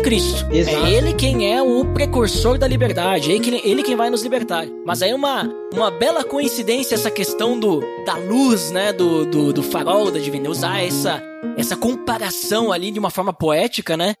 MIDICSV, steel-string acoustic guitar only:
0, 0, Header, 1, 2, 480
1, 0, Start_track
1, 0, Key_signature, -5, "minor"
1, 0, Tempo, 513259
1, 746, Time_signature, 4, 2, 24, 8
1, 12251, End_track
2, 0, Start_track
2, 0, Title_t, "Steel-string acoustic guitar"
2, 0, Program_c, 0, 25
2, 0, Note_on_c, 0, 41, 68
2, 0, Note_on_c, 0, 63, 50
2, 0, Note_on_c, 0, 69, 95
2, 97, Note_off_c, 0, 63, 0
2, 108, Note_on_c, 0, 63, 40
2, 117, Note_off_c, 0, 69, 0
2, 139, Note_on_c, 0, 65, 106
2, 230, Note_off_c, 0, 41, 0
2, 254, Note_on_c, 0, 41, 70
2, 283, Note_off_c, 0, 65, 0
2, 310, Note_on_c, 0, 75, 106
2, 448, Note_off_c, 0, 75, 0
2, 469, Note_on_c, 0, 69, 93
2, 585, Note_off_c, 0, 63, 0
2, 596, Note_on_c, 0, 63, 56
2, 607, Note_off_c, 0, 69, 0
2, 607, Note_on_c, 0, 65, 92
2, 707, Note_off_c, 0, 41, 0
2, 733, Note_off_c, 0, 63, 0
2, 737, Note_on_c, 0, 46, 71
2, 756, Note_off_c, 0, 65, 0
2, 778, Note_on_c, 0, 75, 114
2, 922, Note_off_c, 0, 75, 0
2, 948, Note_on_c, 0, 68, 96
2, 1062, Note_on_c, 0, 65, 46
2, 1086, Note_off_c, 0, 68, 0
2, 1188, Note_off_c, 0, 46, 0
2, 1208, Note_on_c, 0, 46, 78
2, 1238, Note_off_c, 0, 65, 0
2, 1249, Note_on_c, 0, 65, 105
2, 1559, Note_on_c, 0, 58, 51
2, 1663, Note_off_c, 0, 46, 0
2, 1693, Note_off_c, 0, 58, 0
2, 1708, Note_on_c, 0, 41, 77
2, 1713, Note_on_c, 0, 63, 49
2, 2021, Note_off_c, 0, 63, 0
2, 2032, Note_on_c, 0, 63, 45
2, 2153, Note_off_c, 0, 41, 0
2, 2192, Note_on_c, 0, 41, 70
2, 2196, Note_off_c, 0, 65, 0
2, 2199, Note_on_c, 0, 69, 49
2, 2534, Note_on_c, 0, 72, 53
2, 2636, Note_off_c, 0, 41, 0
2, 2649, Note_off_c, 0, 63, 0
2, 2650, Note_off_c, 0, 69, 0
2, 2661, Note_off_c, 0, 72, 0
2, 2679, Note_on_c, 0, 46, 70
2, 2698, Note_on_c, 0, 73, 87
2, 2842, Note_on_c, 0, 70, 73
2, 2997, Note_on_c, 0, 65, 46
2, 3023, Note_off_c, 0, 70, 0
2, 3023, Note_on_c, 0, 68, 90
2, 3118, Note_off_c, 0, 46, 0
2, 3157, Note_on_c, 0, 58, 61
2, 3172, Note_off_c, 0, 68, 0
2, 3172, Note_on_c, 0, 70, 77
2, 3320, Note_off_c, 0, 73, 0
2, 3345, Note_off_c, 0, 70, 0
2, 3345, Note_on_c, 0, 68, 88
2, 3468, Note_off_c, 0, 68, 0
2, 3479, Note_on_c, 0, 68, 90
2, 3481, Note_off_c, 0, 65, 0
2, 3485, Note_on_c, 0, 65, 45
2, 3597, Note_off_c, 0, 58, 0
2, 3628, Note_on_c, 0, 41, 57
2, 3938, Note_off_c, 0, 68, 0
2, 3950, Note_on_c, 0, 68, 41
2, 4073, Note_off_c, 0, 41, 0
2, 4102, Note_on_c, 0, 58, 52
2, 4549, Note_off_c, 0, 58, 0
2, 4578, Note_on_c, 0, 46, 71
2, 4606, Note_off_c, 0, 68, 0
2, 4898, Note_off_c, 0, 65, 0
2, 4902, Note_on_c, 0, 65, 47
2, 5027, Note_off_c, 0, 46, 0
2, 5066, Note_on_c, 0, 58, 69
2, 5070, Note_on_c, 0, 68, 49
2, 5377, Note_on_c, 0, 73, 42
2, 5388, Note_off_c, 0, 68, 0
2, 5391, Note_on_c, 0, 70, 97
2, 5511, Note_off_c, 0, 58, 0
2, 5535, Note_on_c, 0, 41, 57
2, 5701, Note_off_c, 0, 73, 0
2, 5705, Note_on_c, 0, 73, 70
2, 5850, Note_off_c, 0, 70, 0
2, 5854, Note_on_c, 0, 68, 44
2, 5985, Note_off_c, 0, 41, 0
2, 6005, Note_on_c, 0, 58, 56
2, 6020, Note_off_c, 0, 68, 0
2, 6024, Note_on_c, 0, 70, 77
2, 6332, Note_off_c, 0, 73, 0
2, 6343, Note_on_c, 0, 73, 63
2, 6460, Note_off_c, 0, 58, 0
2, 6480, Note_on_c, 0, 46, 72
2, 6490, Note_off_c, 0, 70, 0
2, 6494, Note_on_c, 0, 68, 92
2, 6802, Note_off_c, 0, 65, 0
2, 6806, Note_on_c, 0, 65, 47
2, 6938, Note_off_c, 0, 46, 0
2, 6956, Note_off_c, 0, 68, 0
2, 6964, Note_on_c, 0, 58, 67
2, 6970, Note_on_c, 0, 68, 54
2, 6981, Note_off_c, 0, 73, 0
2, 7294, Note_on_c, 0, 73, 41
2, 7303, Note_off_c, 0, 68, 0
2, 7307, Note_on_c, 0, 70, 92
2, 7420, Note_off_c, 0, 58, 0
2, 7455, Note_on_c, 0, 41, 67
2, 7616, Note_off_c, 0, 73, 0
2, 7620, Note_on_c, 0, 73, 80
2, 7762, Note_off_c, 0, 70, 0
2, 7766, Note_on_c, 0, 68, 42
2, 7905, Note_off_c, 0, 41, 0
2, 7933, Note_on_c, 0, 58, 58
2, 7934, Note_off_c, 0, 68, 0
2, 7955, Note_on_c, 0, 70, 79
2, 8260, Note_off_c, 0, 73, 0
2, 8273, Note_on_c, 0, 73, 72
2, 8384, Note_off_c, 0, 58, 0
2, 8409, Note_on_c, 0, 46, 63
2, 8412, Note_off_c, 0, 73, 0
2, 8416, Note_off_c, 0, 65, 0
2, 8416, Note_on_c, 0, 65, 96
2, 8741, Note_on_c, 0, 56, 44
2, 8747, Note_off_c, 0, 70, 0
2, 8862, Note_off_c, 0, 46, 0
2, 8912, Note_on_c, 0, 53, 66
2, 8920, Note_on_c, 0, 61, 48
2, 9215, Note_off_c, 0, 65, 0
2, 9232, Note_on_c, 0, 65, 88
2, 9233, Note_off_c, 0, 61, 0
2, 9237, Note_on_c, 0, 61, 43
2, 9353, Note_off_c, 0, 53, 0
2, 9384, Note_on_c, 0, 41, 61
2, 9401, Note_off_c, 0, 65, 0
2, 9401, Note_on_c, 0, 68, 98
2, 9701, Note_off_c, 0, 61, 0
2, 9704, Note_on_c, 0, 61, 46
2, 9829, Note_off_c, 0, 41, 0
2, 9866, Note_on_c, 0, 48, 64
2, 9871, Note_off_c, 0, 68, 0
2, 9894, Note_on_c, 0, 65, 73
2, 10029, Note_off_c, 0, 61, 0
2, 10033, Note_on_c, 0, 63, 68
2, 10181, Note_off_c, 0, 48, 0
2, 10181, Note_off_c, 0, 63, 0
2, 10181, Note_on_c, 0, 61, 72
2, 10188, Note_on_c, 0, 49, 72
2, 10337, Note_off_c, 0, 61, 0
2, 10341, Note_on_c, 0, 63, 99
2, 10342, Note_off_c, 0, 56, 0
2, 10346, Note_off_c, 0, 49, 0
2, 10357, Note_off_c, 0, 65, 0
2, 10362, Note_on_c, 0, 51, 64
2, 10685, Note_on_c, 0, 58, 45
2, 10799, Note_off_c, 0, 51, 0
2, 10822, Note_off_c, 0, 58, 0
2, 10826, Note_on_c, 0, 58, 64
2, 10833, Note_on_c, 0, 65, 48
2, 11150, Note_off_c, 0, 65, 0
2, 11153, Note_on_c, 0, 65, 42
2, 11271, Note_off_c, 0, 58, 0
2, 11297, Note_on_c, 0, 46, 60
2, 11302, Note_off_c, 0, 63, 0
2, 11621, Note_off_c, 0, 65, 0
2, 11624, Note_on_c, 0, 65, 47
2, 11747, Note_off_c, 0, 46, 0
2, 11779, Note_on_c, 0, 58, 59
2, 12228, Note_off_c, 0, 58, 0
2, 12251, Note_off_c, 0, 65, 0
2, 12251, End_track
0, 0, End_of_file